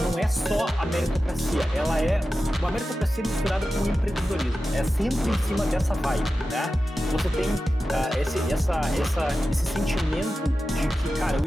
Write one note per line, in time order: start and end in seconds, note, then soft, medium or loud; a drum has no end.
0.00 0.11 D#1 loud
0.00 11.44 D#3 medium
0.00 11.44 A#3 medium
0.00 11.44 D#4 medium
0.00 1.14 F#4 loud
0.00 11.44 G#4 medium
0.00 5.12 C#5 medium
0.00 downlifter medium
0.13 closed hi-hat medium
0.22 kick loud
0.22 closed hi-hat medium
0.36 0.57 D#1 loud
0.36 closed hi-hat medium
0.46 0.54 C#5 medium
0.46 cross-stick medium
0.46 closed hi-hat medium
0.46 open hi-hat loud
0.59 0.65 C#5 medium
0.59 closed hi-hat medium
0.68 kick loud
0.68 snare loud
0.68 clap loud
0.68 closed hi-hat medium
0.82 1.04 D#2 loud
0.82 cross-stick medium
0.92 closed hi-hat medium
0.92 open hi-hat loud
1.06 1.14 D#1 loud
1.06 closed hi-hat medium
1.15 1.50 D#1 loud
1.15 4.86 D#4 loud
1.15 kick loud
1.15 closed hi-hat loud
1.29 closed hi-hat soft
1.39 closed hi-hat medium
1.39 open hi-hat loud
1.52 1.84 C#2 loud
1.52 snare medium
1.52 closed hi-hat medium
1.61 kick loud
1.61 snare loud
1.61 clap loud
1.61 closed hi-hat medium
1.76 closed hi-hat medium
1.85 2.07 D#1 loud
1.85 closed hi-hat medium
1.85 open hi-hat loud
1.99 closed hi-hat medium
2.08 2.53 D#1 loud
2.08 kick loud
2.08 closed hi-hat medium
2.22 closed hi-hat medium
2.32 cross-stick medium
2.32 closed hi-hat medium
2.32 open hi-hat loud
2.45 closed hi-hat medium
2.54 2.77 D#1 loud
2.54 kick loud
2.54 snare loud
2.54 clap loud
2.54 closed hi-hat medium
2.69 cross-stick medium
2.78 closed hi-hat medium
2.78 open hi-hat loud
2.92 closed hi-hat medium
2.92 closed hi-hat soft
3.01 kick loud
3.01 closed hi-hat medium
3.15 closed hi-hat soft
3.25 3.46 D#1 loud
3.25 closed hi-hat medium
3.25 open hi-hat loud
3.38 closed hi-hat medium
3.47 3.83 D#1 loud
3.47 kick loud
3.47 snare loud
3.47 clap loud
3.47 open hi-hat medium
3.62 3.77 A#4 medium
3.62 closed hi-hat medium
3.71 closed hi-hat medium
3.71 open hi-hat loud
3.85 3.93 D#1 loud
3.85 closed hi-hat medium
3.94 4.06 D#1 loud
3.94 kick loud
3.94 closed hi-hat medium
4.08 4.29 D#1 loud
4.08 closed hi-hat medium
4.17 kick medium
4.17 cross-stick medium
4.17 clap medium
4.17 closed hi-hat medium
4.17 open hi-hat loud
4.31 4.52 D#2 loud
4.31 closed hi-hat medium
4.40 kick loud
4.40 snare loud
4.40 clap loud
4.40 closed hi-hat medium
4.55 4.86 D#1 medium
4.55 cross-stick medium
4.64 closed hi-hat medium
4.64 open hi-hat loud
4.78 closed hi-hat medium
4.87 5.22 D#1 loud
4.87 8.59 F#4 loud
4.87 kick loud
4.87 closed hi-hat medium
5.01 closed hi-hat soft
5.09 11.44 D#5 medium
5.09 closed hi-hat medium
5.09 open hi-hat loud
5.24 5.56 C#2 medium
5.24 snare medium
5.24 closed hi-hat medium
5.34 kick loud
5.34 snare loud
5.34 clap loud
5.34 closed hi-hat medium
5.48 closed hi-hat medium
5.57 5.79 D#1 loud
5.57 closed hi-hat medium
5.57 open hi-hat medium
5.71 closed hi-hat medium
5.80 6.25 D#1 loud
5.80 kick loud
5.80 closed hi-hat medium
5.94 closed hi-hat medium
6.04 cross-stick medium
6.04 closed hi-hat medium
6.04 open hi-hat loud
6.17 closed hi-hat medium
6.27 6.49 D#1 loud
6.27 kick loud
6.27 snare loud
6.27 clap loud
6.27 closed hi-hat medium
6.41 cross-stick medium
6.50 closed hi-hat medium
6.50 open hi-hat loud
6.64 closed hi-hat soft
6.64 closed hi-hat medium
6.74 kick loud
6.74 closed hi-hat medium
6.87 closed hi-hat soft
6.97 7.18 D#1 loud
6.97 closed hi-hat medium
6.97 open hi-hat loud
7.10 closed hi-hat medium
7.20 7.55 D#1 loud
7.20 kick loud
7.20 snare loud
7.20 clap loud
7.20 open hi-hat medium
7.34 7.49 A#4 medium
7.34 closed hi-hat medium
7.43 closed hi-hat medium
7.43 open hi-hat medium
7.57 closed hi-hat medium
7.67 kick loud
7.67 closed hi-hat medium
7.80 8.01 D#1 loud
7.80 closed hi-hat medium
7.90 7.99 C#5 medium
7.90 cross-stick medium
7.90 closed hi-hat medium
7.90 open hi-hat loud
8.03 8.10 C#5 medium
8.03 closed hi-hat medium
8.13 kick loud
8.13 snare loud
8.13 clap loud
8.13 closed hi-hat medium
8.27 8.48 D#2 medium
8.27 cross-stick medium
8.36 closed hi-hat medium
8.36 open hi-hat medium
8.50 8.58 D#1 loud
8.50 closed hi-hat medium
8.60 8.94 D#1 loud
8.60 11.44 C#4 loud
8.60 kick loud
8.60 closed hi-hat medium
8.73 closed hi-hat soft
8.83 closed hi-hat medium
8.83 open hi-hat loud
8.96 9.28 C#2 loud
8.96 snare soft
8.96 closed hi-hat medium
9.06 kick loud
9.06 snare loud
9.06 clap loud
9.06 closed hi-hat medium
9.20 closed hi-hat medium
9.29 9.51 D#1 loud
9.29 snare loud
9.29 open hi-hat medium
9.43 closed hi-hat medium
9.53 9.98 D#1 loud
9.53 kick loud
9.53 closed hi-hat medium
9.66 snare loud
9.66 closed hi-hat medium
9.66 open hi-hat medium
9.76 cross-stick medium
9.76 open hi-hat loud
9.89 closed hi-hat medium
9.99 10.21 D#1 loud
9.99 kick loud
9.99 snare loud
9.99 clap loud
9.99 closed hi-hat medium
10.13 cross-stick medium
10.22 closed hi-hat medium
10.22 open hi-hat medium
10.36 closed hi-hat soft
10.36 closed hi-hat medium
10.46 kick loud
10.46 closed hi-hat medium
10.59 closed hi-hat soft
10.69 10.91 D#1 loud
10.69 closed hi-hat medium
10.69 open hi-hat loud
10.83 closed hi-hat medium
10.92 11.27 D#1 medium
10.92 kick loud
10.92 snare loud
10.92 clap loud
10.92 open hi-hat medium
11.06 11.21 A#4 medium
11.06 closed hi-hat medium
11.15 closed hi-hat medium
11.15 open hi-hat medium
11.29 11.44 D#1 loud
11.29 closed hi-hat medium
11.39 kick loud
11.39 closed hi-hat medium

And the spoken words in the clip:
não é só a meritocracia, ela é uma meritocracia misturada com o empreendedorismo. É sempre em cima dessa vibe, né? Você tem uh, esse, essa, essa, esse sentimento de que, cara, eu